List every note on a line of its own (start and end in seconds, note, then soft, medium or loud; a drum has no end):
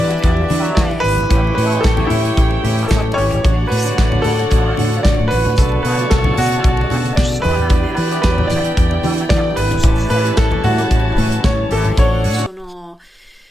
0.00 1.28 D3 medium
0.00 0.10 E3 medium
0.00 0.16 E3 loud
0.00 1.00 G3 medium
0.00 3.40 G3 medium
0.00 0.11 B3 medium
0.00 1.26 B3 medium
0.00 1.28 B3 medium
0.00 0.11 D4 medium
0.00 1.00 E4 medium
0.00 3.40 E4 medium
0.00 0.11 G4 medium
0.00 1.26 G4 medium
0.00 1.00 B4 medium
0.00 0.73 D5 loud
0.00 1.26 E5 medium
0.10 0.63 E3 medium
0.10 0.63 B3 medium
0.10 0.63 D4 medium
0.10 0.63 G4 medium
0.10 muted clean electric guitar stroke medium
0.10 closed hi-hat medium
0.24 0.43 E2 medium
0.24 muted clean electric guitar stroke soft
0.24 kick loud
0.24 closed hi-hat medium
0.37 muted clean electric guitar stroke medium
0.37 muted conga soft
0.50 0.70 E3 medium
0.50 0.65 D4 medium
0.50 0.64 G4 medium
0.50 0.64 B4 medium
0.50 0.63 D5 medium
0.50 open hi-hat medium
0.50 high conga medium
0.64 muted clean electric guitar stroke soft
0.64 closed hi-hat soft
0.75 1.19 E3 medium
0.75 0.96 E3 loud
0.75 1.19 B3 medium
0.75 1.19 D4 medium
0.75 1.20 G4 medium
0.75 1.04 D5 medium
0.75 kick loud
0.75 snare loud
0.75 closed hi-hat medium
0.75 muted conga soft
0.75 high conga medium
0.90 muted clean electric guitar stroke medium
0.90 muted conga soft
1.00 1.23 G#1 loud
1.00 1.53 B4 loud
1.04 open hi-hat medium
1.16 muted clean electric guitar stroke soft
1.16 closed hi-hat soft
1.16 low conga medium
1.29 1.50 A1 loud
1.29 3.42 C#3 loud
1.29 1.82 E3 medium
1.29 1.82 A3 medium
1.29 3.13 A3 medium
1.29 1.55 A3 medium
1.29 3.42 A3 medium
1.29 1.82 C#4 medium
1.29 3.39 E4 medium
1.29 1.55 E4 medium
1.29 3.13 G4 medium
1.29 1.83 G4 medium
1.29 1.55 G4 medium
1.29 3.13 C#5 medium
1.29 3.40 C#5 medium
1.29 1.55 C#5 medium
1.29 3.40 G5 loud
1.29 kick loud
1.29 closed hi-hat medium
1.44 muted conga soft
1.55 1.77 A2 medium
1.55 1.84 B4 loud
1.55 open hi-hat medium
1.71 1.82 A3 medium
1.71 1.82 E4 medium
1.71 1.81 G4 medium
1.71 1.81 E5 medium
1.71 closed hi-hat medium
1.80 2.04 A1 loud
1.80 2.10 A4 loud
1.80 kick loud
1.80 muted conga soft
1.85 snare loud
1.85 closed hi-hat medium
1.97 2.49 E3 medium
1.97 2.50 A3 medium
1.97 2.09 A3 medium
1.97 2.50 C#4 medium
1.97 2.10 E4 medium
1.97 2.50 G4 medium
1.97 2.10 G4 medium
1.97 2.11 C#5 medium
1.97 high conga medium
1.97 low conga medium
2.07 2.30 A2 loud
2.07 2.22 A3 medium
2.07 2.91 E4 loud
2.07 open hi-hat medium
2.07 high conga medium
2.07 low conga medium
2.11 2.23 E4 medium
2.11 2.23 G4 medium
2.11 2.23 E5 medium
2.25 closed hi-hat medium
2.37 2.57 A1 medium
2.37 muted clean electric guitar stroke soft
2.37 kick loud
2.37 closed hi-hat medium
2.51 muted clean electric guitar stroke soft
2.51 muted conga soft
2.62 2.83 A2 medium
2.62 3.06 E3 medium
2.62 3.06 A3 medium
2.62 2.79 A3 medium
2.62 3.06 C#4 medium
2.62 2.78 E4 medium
2.62 3.06 G4 medium
2.62 2.78 G4 medium
2.62 2.77 C#5 medium
2.62 open hi-hat medium
2.62 high conga medium
2.78 muted clean electric guitar stroke soft
2.78 closed hi-hat soft
2.88 3.10 A2 medium
2.88 3.06 A3 medium
2.88 3.06 E4 medium
2.88 3.17 A4 medium
2.88 kick loud
2.88 snare loud
2.88 closed hi-hat medium
2.92 3.05 G4 medium
2.92 3.04 C#5 medium
2.92 high conga medium
3.06 muted clean electric guitar stroke soft
3.14 3.37 G#1 loud
3.14 3.43 E3 medium
3.14 3.43 A3 medium
3.14 3.44 C#4 medium
3.14 3.44 G4 medium
3.14 3.71 C#5 loud
3.14 open hi-hat medium
3.18 muted clean electric guitar stroke soft
3.31 3.43 A3 soft
3.31 3.43 E4 medium
3.31 3.42 G4 medium
3.31 3.42 C#5 medium
3.31 closed hi-hat soft
3.31 low conga medium
3.44 3.64 A1 loud
3.44 5.55 D3 loud
3.44 5.27 A3 medium
3.44 7.40 A3 medium
3.44 3.69 A3 medium
3.44 5.54 D4 medium
3.44 3.69 D4 medium
3.44 5.55 F#4 medium
3.44 5.27 F#4 medium
3.44 3.69 F#4 medium
3.44 5.53 C#5 medium
3.44 3.70 C#5 medium
3.44 5.27 D5 loud
3.44 5.53 F#5 loud
3.44 kick loud
3.44 closed hi-hat medium
3.44 muted conga soft
3.67 3.90 A2 loud
3.67 4.24 B4 medium
3.67 muted clean electric guitar stroke soft
3.72 open hi-hat medium
3.84 4.26 D3 medium
3.84 4.26 A3 medium
3.84 3.96 A3 soft
3.84 3.96 D4 medium
3.84 3.95 F#4 medium
3.84 4.26 F#4 medium
3.84 4.26 C#5 medium
3.84 3.95 D5 medium
3.84 closed hi-hat medium
3.98 4.17 A1 medium
3.98 kick loud
3.98 snare loud
3.98 closed hi-hat medium
4.12 4.23 A3 medium
4.12 4.23 D4 medium
4.12 4.24 F#4 medium
4.12 4.25 C#5 medium
4.12 muted conga soft
4.12 high conga medium
4.12 low conga medium
4.22 4.44 A2 medium
4.22 4.36 A3 medium
4.22 4.36 D4 medium
4.22 4.36 F#4 medium
4.22 5.05 A4 loud
4.22 4.36 D5 medium
4.22 open hi-hat medium
4.22 high conga soft
4.22 low conga medium
4.38 4.90 D3 medium
4.38 4.90 A3 medium
4.38 4.91 F#4 medium
4.38 4.91 C#5 medium
4.38 closed hi-hat medium
4.51 4.71 A1 loud
4.51 muted clean electric guitar stroke soft
4.51 kick medium
4.51 closed hi-hat medium
4.51 muted conga soft
4.65 muted clean electric guitar stroke soft
4.77 4.97 A2 medium
4.77 4.92 A3 loud
4.77 4.91 D4 loud
4.77 4.91 F#4 medium
4.77 4.90 C#5 medium
4.77 open hi-hat medium
4.77 high conga medium
4.91 muted clean electric guitar stroke medium
4.91 closed hi-hat soft
5.03 5.15 A1 loud
5.03 5.46 D3 medium
5.03 5.19 A3 medium
5.03 5.47 A3 medium
5.03 5.47 C#4 medium
5.03 5.18 D4 medium
5.03 5.12 F4 medium
5.03 5.18 F#4 loud
5.03 5.17 C#5 loud
5.03 5.31 D5 loud
5.03 kick loud
5.03 snare loud
5.03 closed hi-hat medium
5.03 muted conga soft
5.03 high conga medium
5.12 5.51 F#4 medium
5.18 5.28 A2 medium
5.18 muted clean electric guitar stroke soft
5.28 5.81 B4 loud
5.28 muted clean electric guitar stroke soft
5.28 open hi-hat medium
5.32 5.42 A1 loud
5.45 5.54 A2 loud
5.45 5.56 A3 medium
5.45 5.56 D4 medium
5.45 5.56 F#4 medium
5.45 5.55 C#5 medium
5.45 closed hi-hat soft
5.45 low conga medium
5.57 5.77 B1 medium
5.57 7.42 B2 medium
5.57 6.10 C#3 medium
5.57 6.10 D3 medium
5.57 5.82 A3 medium
5.57 7.15 A3 medium
5.57 7.42 B3 medium
5.57 6.10 B3 medium
5.57 5.82 D4 medium
5.57 7.40 F#4 medium
5.57 7.42 F#4 medium
5.57 5.82 F#4 medium
5.57 7.15 F#4 medium
5.57 6.10 A4 medium
5.57 5.82 C#5 medium
5.57 7.15 C#5 medium
5.57 7.40 D5 medium
5.57 7.40 A5 medium
5.57 kick loud
5.57 closed hi-hat medium
5.72 muted conga soft
5.83 6.04 B2 medium
5.83 6.11 B4 medium
5.83 muted clean electric guitar stroke soft
5.83 open hi-hat medium
5.98 6.09 A3 soft
5.98 6.09 D4 medium
5.98 6.08 F#4 medium
5.98 6.08 D5 medium
5.98 closed hi-hat medium
6.10 6.31 B1 medium
6.10 6.38 A4 medium
6.10 muted clean electric guitar stroke soft
6.10 kick loud
6.10 snare loud
6.10 closed hi-hat medium
6.24 6.77 C#3 medium
6.24 6.77 D3 medium
6.24 6.35 A3 medium
6.24 6.77 B3 medium
6.24 6.36 D4 medium
6.24 6.36 F#4 medium
6.24 6.77 A4 medium
6.24 6.37 C#5 medium
6.24 muted conga soft
6.24 high conga medium
6.24 low conga medium
6.37 6.57 B2 loud
6.37 6.49 A3 medium
6.37 6.49 D4 medium
6.37 6.49 F#4 medium
6.37 7.20 F#4 loud
6.37 6.49 D5 medium
6.37 open hi-hat medium
6.37 high conga soft
6.37 low conga medium
6.51 muted clean electric guitar stroke soft
6.51 closed hi-hat medium
6.64 6.84 B1 medium
6.64 muted clean electric guitar stroke soft
6.64 kick loud
6.64 closed hi-hat medium
6.77 muted clean electric guitar stroke soft
6.77 muted conga soft
6.90 7.10 B2 medium
6.90 7.33 C#3 medium
6.90 7.33 D3 medium
6.90 7.05 A3 medium
6.90 7.33 B3 medium
6.90 7.04 D4 medium
6.90 7.04 F#4 medium
6.90 7.34 A4 medium
6.90 7.03 C#5 medium
6.90 open hi-hat medium
6.90 high conga medium
7.04 muted clean electric guitar stroke soft
7.04 closed hi-hat soft
7.16 7.37 B2 medium
7.16 7.41 D5 medium
7.16 kick loud
7.16 snare loud
7.16 closed hi-hat medium
7.16 high conga medium
7.31 muted clean electric guitar stroke soft
7.31 muted conga soft
7.42 7.83 E2 loud
7.42 9.82 D3 medium
7.42 7.97 E3 medium
7.42 11.93 G3 medium
7.42 7.97 B3 medium
7.42 9.81 B3 medium
7.42 9.53 B3 medium
7.42 7.97 D4 medium
7.42 11.93 E4 medium
7.42 9.80 E4 medium
7.42 7.51 F#4 medium
7.42 9.53 G4 medium
7.42 7.94 B4 loud
7.42 9.80 D5 medium
7.42 9.53 D5 medium
7.42 9.80 G5 medium
7.42 open hi-hat medium
7.51 8.01 G4 medium
7.57 muted clean electric guitar stroke soft
7.57 closed hi-hat soft
7.57 low conga medium
7.69 7.94 D4 medium
7.69 7.95 G4 medium
7.69 7.95 B4 medium
7.69 7.95 D5 loud
7.69 kick loud
7.69 closed hi-hat medium
7.95 8.17 E3 medium
7.95 8.20 B4 medium
7.95 open hi-hat medium
8.11 8.52 E3 medium
8.11 8.53 B3 medium
8.11 8.53 D4 medium
8.11 8.22 D4 soft
8.11 8.22 G4 medium
8.11 8.53 G4 medium
8.11 8.22 B4 medium
8.11 8.22 E5 medium
8.11 closed hi-hat soft
8.22 8.43 E2 loud
8.22 8.50 B4 loud
8.22 kick loud
8.22 snare loud
8.22 closed hi-hat medium
8.22 muted conga soft
8.37 8.49 D4 medium
8.37 8.49 G4 medium
8.37 8.50 B4 medium
8.37 8.51 D5 medium
8.37 high conga medium
8.37 low conga medium
8.47 8.62 D4 medium
8.47 8.62 G4 medium
8.47 8.63 B4 medium
8.47 8.98 D5 medium
8.47 8.62 E5 medium
8.47 open hi-hat medium
8.47 high conga medium
8.47 low conga medium
8.51 8.71 E3 loud
8.64 9.16 E3 medium
8.64 9.17 B3 medium
8.64 9.17 D4 medium
8.64 9.17 G4 medium
8.64 closed hi-hat medium
8.76 8.97 E2 medium
8.76 muted clean electric guitar stroke medium
8.76 kick loud
8.76 closed hi-hat medium
8.91 muted clean electric guitar stroke soft
8.91 muted conga soft
9.03 9.24 E3 medium
9.03 9.19 D4 medium
9.03 9.17 G4 medium
9.03 9.17 B4 medium
9.03 9.16 D5 medium
9.03 open hi-hat medium
9.03 high conga medium
9.17 muted clean electric guitar stroke soft
9.17 closed hi-hat soft
9.29 9.72 E3 medium
9.29 9.50 E3 loud
9.29 9.73 B3 medium
9.29 9.73 D4 medium
9.29 9.38 G4 medium
9.29 9.57 D5 loud
9.29 muted clean electric guitar stroke soft
9.29 kick loud
9.29 snare loud
9.29 closed hi-hat medium
9.29 muted conga soft
9.29 high conga medium
9.38 9.77 A4 medium
9.44 muted clean electric guitar stroke soft
9.56 9.77 G#1 loud
9.56 10.09 B4 loud
9.56 open hi-hat medium
9.71 muted clean electric guitar stroke soft
9.71 closed hi-hat soft
9.71 low conga medium
9.83 10.03 A1 loud
9.83 11.96 C#3 medium
9.83 10.36 E3 medium
9.83 11.67 G3 medium
9.83 10.36 A3 medium
9.83 10.09 A3 loud
9.83 12.46 A3 medium
9.83 10.36 C#4 medium
9.83 11.93 E4 medium
9.83 10.09 E4 medium
9.83 11.67 E4 medium
9.83 10.36 G4 medium
9.83 10.09 G4 loud
9.83 11.67 B4 medium
9.83 11.93 C#5 medium
9.83 10.09 C#5 medium
9.83 11.93 A5 loud
9.83 kick loud
9.83 closed hi-hat medium
9.83 muted conga soft
10.10 10.30 A2 medium
10.10 10.38 B4 loud
10.10 muted clean electric guitar stroke soft
10.10 open hi-hat medium
10.24 10.35 A3 medium
10.24 10.35 E4 medium
10.24 10.35 G4 medium
10.24 10.35 E5 medium
10.24 closed hi-hat medium
10.37 10.57 A1 medium
10.37 10.65 A4 loud
10.37 muted clean electric guitar stroke medium
10.37 kick loud
10.37 snare loud
10.37 closed hi-hat medium
10.37 muted conga soft
10.51 11.03 E3 medium
10.51 11.04 G3 medium
10.51 11.03 A3 medium
10.51 10.62 A3 medium
10.51 11.04 C#4 medium
10.51 10.63 E4 medium
10.51 10.63 G4 medium
10.51 10.64 C#5 medium
10.51 high conga medium
10.51 low conga medium
10.63 10.83 A2 loud
10.63 10.75 A3 medium
10.63 10.76 E4 medium
10.63 11.46 F#4 loud
10.63 10.76 G4 medium
10.63 10.76 E5 medium
10.63 open hi-hat medium
10.63 high conga medium
10.63 low conga medium
10.78 muted clean electric guitar stroke soft
10.78 closed hi-hat medium
10.91 11.10 A1 medium
10.91 muted clean electric guitar stroke soft
10.91 kick loud
10.91 closed hi-hat medium
11.05 muted clean electric guitar stroke soft
11.17 11.37 A2 medium
11.17 11.59 E3 medium
11.17 11.60 A3 medium
11.17 11.32 A3 medium
11.17 11.60 C#4 medium
11.17 11.31 E4 medium
11.17 11.31 G4 medium
11.17 11.60 A4 medium
11.17 11.31 C#5 medium
11.17 open hi-hat medium
11.17 high conga medium
11.32 muted clean electric guitar stroke soft
11.32 closed hi-hat soft
11.44 11.63 A2 medium
11.44 11.69 C#5 medium
11.44 kick loud
11.44 snare loud
11.44 closed hi-hat medium
11.44 muted conga soft
11.44 high conga medium
11.59 muted clean electric guitar stroke soft
11.70 11.90 G#1 loud
11.70 11.97 E3 medium
11.70 11.97 A3 medium
11.70 11.97 C#4 medium
11.70 11.98 G4 medium
11.70 11.99 A4 loud
11.70 open hi-hat medium
11.84 muted clean electric guitar stroke soft
11.84 closed hi-hat soft
11.84 low conga medium
11.97 12.26 A1 loud
11.97 12.46 D3 medium
11.97 12.46 F#3 medium
11.97 12.22 A3 medium
11.97 12.46 D4 medium
11.97 12.22 D4 medium
11.97 12.46 D4 medium
11.97 12.46 F#4 medium
11.97 12.22 F#4 loud
11.97 12.46 A4 medium
11.97 12.46 C#5 medium
11.97 12.22 C#5 medium
11.97 12.46 C#5 loud
11.97 12.46 F#5 loud
11.97 kick loud
11.97 closed hi-hat medium
11.97 muted conga soft
12.24 12.44 A2 loud
12.24 muted clean electric guitar stroke soft
12.24 open hi-hat medium
12.37 12.46 D3 medium
12.37 12.46 A3 medium
12.37 12.46 A3 soft
12.37 12.46 C#4 medium
12.37 12.46 D4 medium
12.37 12.46 F#4 medium
12.37 12.46 D5 medium
12.37 closed hi-hat soft